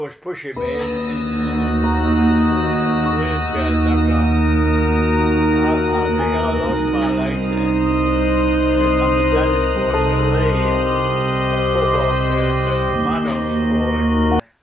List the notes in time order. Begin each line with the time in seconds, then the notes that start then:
0.56 D#2 D#4 F#4 B4 B5 D#6 E6 A#6
1.84 A#5
3.06 C#6
3.69 D#2 D#4 F#4 A#4
4.53 F6
6.19 G#5
6.81 C2 D#4 C5 D#5 D#6
7.43 F6
8.06 F#6
9.32 A#4
9.94 C2 G4 A4 C5 D#5 A5
11.39 E6
13.05 D#2 F#4 A#4 D#5
14.31 F#5